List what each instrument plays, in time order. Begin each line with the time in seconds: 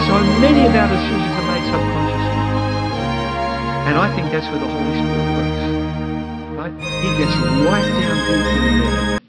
Already playing: double bass section D#2, cello section D#2, viola section A#3 D#4, violin section G4 C#5 C#6
0.13 violin section C6
0.53 violin section F5
0.93 violin section G5
1.32 violin section C6
1.71 double bass section G#1, cello section G#2, viola section C4, violin section G#4 C5 A#5
2.53 violin section G#5
2.95 double bass section C#2, cello section C#3, viola section A#3 F4, violin section A#4 C#5 G5
3.38 violin section F5
3.80 violin section G#5
4.21 double bass section D#2, cello section D#3, viola section D#4, violin section A#4 G5
6.80 double bass section G#1, cello section D#3, viola section G#3 D#4, violin section C5 D#6
7.22 cello section F3, violin section F6
7.62 cello section G3, violin section G6
7.84 cello section A#3, violin section A#6
8.04 double bass section C2, cello section G#3, viola section D#4, violin section G#6
8.45 cello section A#3, violin section A#6
8.85 cello section G#3, violin section G#6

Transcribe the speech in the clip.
So many of our decisions are made subconsciously. And I think that's where the Holy Spirit works. Right? He gets right down deep in there.